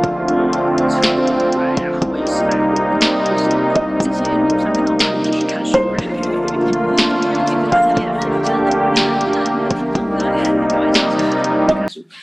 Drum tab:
HH |x-----x-----x-----x-----x-----x--x--x-----x-----|x-----x-----x-----x-----x-----x--x--x-----x-----|x-----x-----x-----x--x--x-----x-x-x-x-----x-----|x-----x-----x-----x-----x-----x--x--x-----x-----|
SD |------------------------o-----------------------|------------------------o-----------------------|------------------------o-----------------------|------------------------o-----------------------|
BD |o-----------------------------------------o-----|o-----------------------------------------o-----|o-----------------------------------------o-----|o-----------------------------------------o-----|

HH |x-----x-----x-----x-----x-----x--x--x-----x-----|x-----x-----x-----x-----x-----x--x--x-----x-----|
SD |------------------------o-----------------------|------------------------o-----------------------|
BD |o-----------------------------------------o-----|o-----------------------------------------o-----|